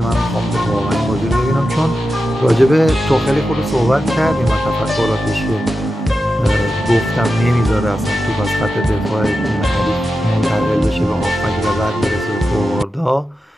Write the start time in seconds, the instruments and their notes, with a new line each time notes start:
Already playing: overdriven electric guitar F3 C4 F4 A4
0.11 picked electric bass A#1, overdriven electric guitar A#2 D3 F3 A#3 D4 A#4, sitar D4, kick, open hi-hat, shaker
0.51 picked electric bass A#1, sitar F4, open hi-hat, shaker
0.71 picked electric bass D2
0.91 sitar E4, snare, open hi-hat, shaker
1.10 picked electric bass G1
1.31 sitar F4, kick, open hi-hat, shaker
1.50 picked electric bass A#1
1.70 overdriven electric guitar A#2 D3 F3 A#3 D4 A#4, open hi-hat, shaker
2.10 sitar G4, open hi-hat, shaker
2.29 shaker
2.48 picked electric bass A1, snare, open hi-hat, shaker
2.69 shaker
2.88 picked electric bass G#1, overdriven electric guitar G#2 D#3 G#3 C4 D#4 G#4, sitar G#4, kick, crash, shaker
3.27 picked electric bass G#1, shaker
3.67 picked electric bass G#1, open hi-hat, shaker
3.87 picked electric bass C2
4.06 sitar C5, snare, open hi-hat, shaker
4.27 picked electric bass F1
4.47 overdriven electric guitar G#2 D#3 G#3 C4 D#4 G#4, sitar C5, kick, open hi-hat, shaker
4.66 picked electric bass G#1
4.86 sitar D5, open hi-hat, shaker
5.26 open hi-hat, shaker
5.48 shaker
5.66 picked electric bass G#1, snare, open hi-hat, shaker
5.86 shaker
6.07 picked electric bass G#1, sitar C5, kick, open hi-hat, shaker
6.45 picked electric bass G1, overdriven electric guitar G3 A3 D4 A4, kick, open hi-hat, shaker
6.49 sitar A4
6.67 snare, shaker
6.86 picked electric bass G1, sitar A4, open hi-hat, shaker
7.06 picked electric bass A1, shaker
7.25 snare, open hi-hat, shaker
7.29 sitar G4
7.44 picked electric bass E1
7.65 sitar A#4, kick, open hi-hat, shaker
7.85 picked electric bass G1, shaker
8.04 overdriven electric guitar G3 A3 D4 A4, sitar A4, open hi-hat, shaker
8.26 shaker
8.44 sitar A4, open hi-hat, shaker
8.66 shaker
8.84 picked electric bass G1, kick, shaker
9.05 snare, shaker
9.23 picked electric bass D2, sitar A4, snare, shaker
9.44 snare, shaker
9.62 picked electric bass F1, overdriven electric guitar F3 C4 F4 A4, sitar C5, string machine F5 A5 C6, kick, crash, shaker
9.84 snare
10.03 picked electric bass F1, open hi-hat, shaker
10.23 picked electric bass A1
10.43 sitar C5, snare, open hi-hat, shaker
10.63 picked electric bass D2
10.82 kick, open hi-hat, shaker
11.01 picked electric bass F1
11.22 overdriven electric guitar F3 C4 F4 A4, sitar A4, open hi-hat, shaker
11.62 sitar F4, open hi-hat, shaker
11.82 shaker
12.01 picked electric bass F1, sitar A4, snare, open hi-hat, shaker
12.22 shaker
12.41 picked electric bass F2, kick, open hi-hat, shaker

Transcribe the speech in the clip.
من می‌خوام واقعا این بازی رو ببینم. چون راجب توخلی خود صحبت کردیم و تفکراتش که گفتم نمی‌ذاره اصلا توپ از خط دفاع تیم حریف منتقل بشه به هافک و بعد برسه به فورواردا.